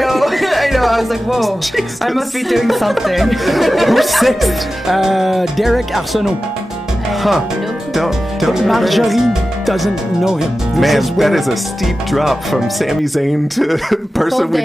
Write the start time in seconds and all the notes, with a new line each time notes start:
Already playing: D#5
0.08 D#3 A#3 D4 G4 D5 D#5, pandeiro, maracas, surdo
0.26 pandeiro, maracas
0.38 D4 G4 D5 D#5, pandeiro
0.52 A#2 A#3 D4 G4 D5 D#5, pandeiro, maracas, surdo
0.70 A#2 D#3 D4 G4 D5 D#5, pandeiro, maracas, surdo
0.87 A#3 G4 D5 D#5, pandeiro, maracas
0.99 D4 G4 D5 D#5, pandeiro
1.14 A#2 G4 D#5, pandeiro, maracas, surdo
1.32 A#2 D#3 A#3 D4 G4, pandeiro, maracas, surdo
1.49 pandeiro, maracas
1.61 D4 G4 D5 D#5, pandeiro, surdo
1.75 A#2 A#3 D4 G4 D5 D#5, pandeiro, maracas, surdo
2.55 C3 A#3 D#4 F4 A#4 C5 D#5, pandeiro, tamborim, maracas, surdo
2.72 A#4 C5 D#5, pandeiro, maracas
2.85 A#3 D#4 F4 C5, muted cavaquinho stroke, pandeiro
2.99 C3, pandeiro, tamborim, maracas, surdo
3.17 G2 C3 D#4 A#4 C5 D#5, pandeiro, maracas, surdo
3.33 A#3 D#4 F4 A#4 C5 D#5, pandeiro, maracas
3.47 D#4 A#4 C5 D5 D#5, pandeiro, tamborim
3.61 G3 A#3 D#4 F4 A#4 C5 D#5, pandeiro, maracas, surdo
3.79 C3 A#3 D#4 F4 A#4 C5 D#5, pandeiro, tamborim, maracas, surdo
3.95 A#4 C5 D#5, pandeiro, tamborim, maracas
4.08 A#3 D#4 F4 D#5, muted cavaquinho stroke, pandeiro, tamborim, maracas, surdo
4.23 G3 A#4 C5 D#5, pandeiro, maracas, surdo
4.41 G2 C3, pandeiro, tamborim, maracas, surdo
4.57 A#3 D#4 F4 A#4 C5 D#5, pandeiro, tamborim, maracas
4.70 D#4 A#4 C5 D#5, pandeiro, maracas
4.84 D#3 C4 D#4 G#4 A#4 C5 D#5, pandeiro, tamborim, maracas, surdo
5.02 F3 F4 G#4 C5 D#5, pandeiro, tamborim, maracas, surdo
5.18 G#4 C5 D#5, pandeiro, maracas
5.32 muted cavaquinho stroke, pandeiro
5.46 F3 C4 D#4 G#4, pandeiro, tamborim, maracas, surdo
5.64 C3 F3 F4 G#4 C5 D#5, pandeiro, maracas, surdo
5.81 C4 D#4 G#4 C5 D#5, pandeiro, maracas
5.93 F4 G#4 C5 D#5, pandeiro, tamborim, maracas
6.08 B2 G#4 C5 D#5, pandeiro, maracas, surdo
6.26 A#2 G#3 D4 F4 A#4 F5 G#5, pandeiro, tamborim, maracas, surdo
6.42 A#4 F5 G#5, pandeiro, tamborim, maracas
6.55 G#3 D4 F4, muted cavaquinho stroke, pandeiro, tamborim
6.70 F3 A#4 F5 G#5, pandeiro, maracas, surdo
6.88 A#2 F3, pandeiro, tamborim, maracas, surdo
7.04 G#3 D4 F4 A#4 F5 G#5, pandeiro, tamborim, maracas
7.17 D4 A#4 F5 G#5, pandeiro, maracas
7.31 F3 A#4 F5 G#5, pandeiro, tamborim, maracas, surdo
7.50 D#3 G3 D4 F4 G4 C5 D5 D#5, pandeiro, tamborim, maracas, surdo
7.66 G4 D5 D#5, pandeiro, maracas
7.79 D5, muted cavaquinho stroke, pandeiro
7.94 D#3 G3 D4 F4, pandeiro, tamborim, maracas, surdo
8.11 A#2 D#3 D4 G4 D5 D#5, pandeiro, maracas, surdo
8.28 G3 D4 F4 G4 D5 D#5, pandeiro, maracas
8.41 D4 G4 D5 D#5, pandeiro, tamborim, maracas
8.55 A#2 G4 D5 D#5, pandeiro, maracas, surdo
8.73 D#3 G3 D4 F4 G4 D5 D#5, pandeiro, tamborim, maracas, surdo
8.90 G4 D5 D#5, pandeiro, tamborim, maracas
9.03 G3 D4 F4 F5, pandeiro, tamborim
9.17 A#2 G4 D5 D#5, pandeiro, maracas, surdo
9.35 A#2 D#3, pandeiro, tamborim, maracas, surdo
9.52 G3 D4 F4 G4 D5 D#5, pandeiro, tamborim, maracas
9.65 D4 G4 C#5 D5 D#5, pandeiro
9.79 A#2 G4 D5 D#5, pandeiro, tamborim, maracas, surdo
9.98 A#2 G#3 C#4 F4 A#4 C#5 F5 G#5, pandeiro, tamborim, maracas, surdo
10.14 C#5 F5 G#5, pandeiro, maracas
10.27 muted cavaquinho stroke, pandeiro, maracas
10.41 A#2 G#3 C#4 F4, pandeiro, tamborim, maracas, surdo
10.59 A#2 F3 A#4 C#5 F5 G#5, pandeiro, maracas, surdo
10.76 G#3 C#4 F4 C#5 F5 G#5, pandeiro, maracas
10.89 A#4 C#5 F5 G#5, pandeiro, tamborim, maracas
11.03 A#2 C#5 F5 G#5, pandeiro, maracas, surdo
11.21 A2 G3 C#4 E4 F#4 A4 C#5 G5, pandeiro, tamborim, maracas, surdo
11.38 A4 C#5 G5, pandeiro, tamborim, maracas
11.51 G3 C#4 F#4, muted cavaquinho stroke, pandeiro, tamborim
11.64 E3 A4 C#5 G5, pandeiro, maracas, surdo
11.83 A2 E3, pandeiro, tamborim, maracas, surdo
11.99 G3 C#4 F#4 A4 C#5 G5, pandeiro, tamborim, maracas
12.12 E4 A4 C#5 G5, pandeiro
12.27 E3 A4 C#5 G5, pandeiro, tamborim, maracas, surdo
12.45 G#2 G3 C4 D#4 G#4 C5 D5 D#5 G5, pandeiro, tamborim, maracas, surdo
12.61 C5 D#5 G5, pandeiro, maracas
12.75 D#5, muted cavaquinho stroke, pandeiro, maracas
12.89 G#2 G3 C4 D#4, pandeiro, tamborim, maracas, surdo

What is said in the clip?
know, I know. I was like, whoa, I must be doing something. Who's sixth? Uh, Derek Arsenault. I have no clue. Don't don't know who. Marjorie doesn't know him. This Man, is where, that is a steep drop from Sami Zayn to person we